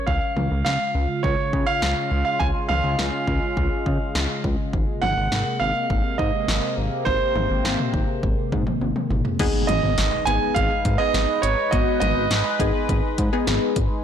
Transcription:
0.07 C#2 C#3 G#3 F4 F5, kick
0.37 C#2, mid tom
0.51 C#2
0.65 C#2 F5, snare
0.95 C#2
1.23 C#2 C#5, kick
1.53 C#3, kick
1.67 F5
1.82 C#2, snare
2.11 C#2
2.25 F5
2.40 C#2 G#5, kick
2.69 C#2 F5, mid tom
2.84 C#2
2.99 C#2, snare
3.27 C#2, kick
3.57 C#2, kick
3.86 C#3, kick
4.15 C#2, snare
4.44 C#2, kick
4.73 G#1 C3 A#3, kick
5.02 G#1 F#5, mid tom
5.17 G#1
5.31 G#1, snare
5.60 G#1 F5
5.90 G#1, kick
6.18 G#2 D#5, kick
6.48 G#1, snare
6.77 G#1
7.05 G#1 C5, kick
7.36 G#1, mid tom
7.50 G#1
7.65 G#1, snare
7.79 mid tom
7.94 G#1, kick
8.23 G#1, kick
8.52 G#2, kick, mid tom
8.67 mid tom
8.81 G#1, high tom
8.96 mid tom
9.10 G#1, mid tom
9.25 floor tom
9.39 G#1 G#3 B3 D#4 G#4 B4, kick, closed hi-hat, crash, impact
9.67 G#1 D#5, closed hi-hat, mid tom
9.83 G#1
9.98 G#1, snare, closed hi-hat
10.25 G#1 B3 D#4 G#4 G#5, closed hi-hat
10.55 G#1 F5, kick, closed hi-hat
10.85 G#2, kick, closed hi-hat
10.98 B3 D#4 G#4 D#5
11.14 G#1, snare, closed hi-hat
11.42 G#1 C#5, closed hi-hat
11.71 G#1 B3 D#4 F#4 D#5, kick, closed hi-hat
12.00 G#1 D#5, closed hi-hat, mid tom
12.16 G#1
12.31 G#1, snare, closed hi-hat
12.60 G#1 B3 D#4 G#4, kick, closed hi-hat
12.89 G#1, kick, closed hi-hat
13.18 G#2, kick, closed hi-hat
13.33 B3 D#4 G#4
13.47 G#1, snare, closed hi-hat
13.76 G#1, kick, closed hi-hat

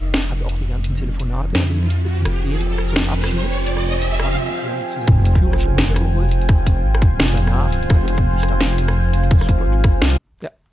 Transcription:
Already playing: F1 F4 C5 G5 G#5, riser
0.14 snare, closed hi-hat
0.49 F1, closed hi-hat
0.84 closed hi-hat
1.20 closed hi-hat
1.55 F2, snare, closed hi-hat
1.90 closed hi-hat
2.25 F1, cross-stick, closed hi-hat
2.61 closed hi-hat
2.78 cross-stick
2.96 snare, closed hi-hat
3.13 shaker
3.24 cross-stick
3.31 F1, closed hi-hat
3.66 closed hi-hat
3.77 cross-stick
4.02 closed hi-hat
4.19 cross-stick
5.08 F1 F4 C5 G5 G#5, kick, sub drop
5.25 closed hi-hat
5.35 kick
5.53 cross-stick
5.61 closed hi-hat
5.78 snare
5.96 cross-stick, closed hi-hat, shaker
6.14 F1
6.31 closed hi-hat
6.42 closed hi-hat
6.49 kick, cross-stick
6.67 kick, closed hi-hat
6.84 G#1
6.95 cross-stick
7.02 kick, closed hi-hat
7.19 F1, snare
7.37 closed hi-hat
7.47 cross-stick
7.72 closed hi-hat
7.83 closed hi-hat
7.90 F1 F5, kick, cross-stick
8.08 closed hi-hat
8.18 kick
8.43 cross-stick, closed hi-hat
8.61 snare
8.78 closed hi-hat, shaker
8.88 cross-stick
8.96 F1
9.13 closed hi-hat
9.24 closed hi-hat
9.31 kick
9.41 cross-stick
9.49 kick, closed hi-hat
9.66 G#1
9.84 kick, cross-stick, closed hi-hat
10.01 C2, snare

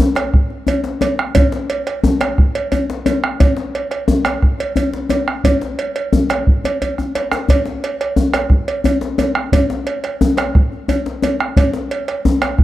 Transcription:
0.15 bombo rim, cowbell, djembe slap
0.34 bombo rim, bombo low
0.50 djembe slap
0.67 cowbell, djembe bass
0.84 djembe slap
1.01 cowbell, djembe slap, djembe tone
1.18 bombo rim, djembe slap
1.35 bombo low, cowbell, djembe bass
1.52 djembe slap
1.70 cowbell
1.87 bombo rim, cowbell
2.04 djembe tone, djembe bass
2.20 bombo rim, cowbell, djembe slap
2.38 bombo rim, bombo low
2.55 cowbell, djembe slap
2.72 cowbell, djembe bass
2.90 djembe slap
3.06 cowbell, djembe slap, djembe tone
3.23 bombo rim, djembe slap
3.40 bombo low, cowbell, djembe bass
3.57 djembe slap
3.75 cowbell
3.91 bombo rim, cowbell
4.08 djembe tone, djembe bass
4.25 bombo rim, cowbell, djembe slap
4.42 bombo rim, bombo low
4.59 cowbell, djembe slap
4.76 cowbell, djembe bass
4.93 djembe slap
5.09 cowbell, djembe slap, djembe tone
5.28 bombo rim
5.44 bombo low, cowbell, djembe bass
5.61 djembe slap
5.79 cowbell, djembe slap
5.96 cowbell
6.13 djembe tone, djembe bass
6.30 bombo rim, cowbell, djembe slap
6.47 bombo low
6.64 cowbell, djembe bass
6.82 cowbell, djembe bass
6.98 bombo rim, djembe bass
7.15 cowbell, djembe slap
7.32 bombo rim, djembe slap
7.48 bombo low, cowbell, djembe bass
7.65 djembe slap
7.84 cowbell
8.01 bombo rim, cowbell
8.16 djembe tone, djembe bass
8.34 bombo rim, cowbell, djembe slap
8.50 bombo rim, bombo low
8.68 cowbell, djembe slap
8.84 cowbell, djembe bass
9.01 djembe slap
9.18 cowbell, djembe slap, djembe tone
9.35 bombo rim, djembe slap
9.52 bombo low, cowbell, djembe bass
9.70 djembe slap
9.87 cowbell
10.04 bombo rim, cowbell
10.21 djembe tone, djembe bass
10.37 bombo rim, cowbell, djembe slap
10.55 bombo rim, bombo low
10.72 djembe slap
10.88 cowbell, djembe bass
11.06 djembe slap
11.22 cowbell, djembe slap, djembe tone
11.39 bombo rim, djembe slap
11.56 bombo low, cowbell, djembe bass
11.73 djembe slap
11.91 cowbell
12.08 bombo rim, cowbell
12.25 djembe tone, djembe bass
12.42 bombo rim, cowbell, djembe slap
12.59 bombo rim, bombo low

